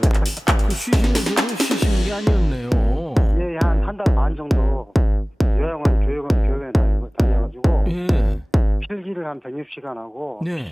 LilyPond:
\new DrumStaff \with { instrumentName = "Drums" } \drummode { \time 4/4 \tempo 4 = 134 <hh bd>16 <hc hh>16 hho16 hh16 <hc hh bd>16 hh16 hho16 hh16 <hh bd sn>16 <hh sn>16 <hho sn>16 <hh sn>16 <hc hh sn>16 hh16 <hho sn>16 <hh sn>16 | <cymc bd>4 bd4 bd4 bd4 | bd4 bd4 bd4 bd4 | bd4 bd4 bd4 bd4 |
bd4 bd4 bd4 bd4 | }